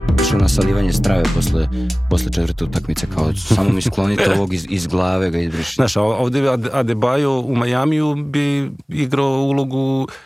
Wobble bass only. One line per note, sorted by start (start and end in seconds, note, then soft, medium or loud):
0.00 0.17 D1 medium
0.40 1.57 E1 medium
1.59 2.53 B1 medium
2.54 3.81 E1 medium
3.83 5.00 E1 medium
5.01 5.96 B1 medium
5.97 6.41 E1 medium
6.40 7.03 D1 medium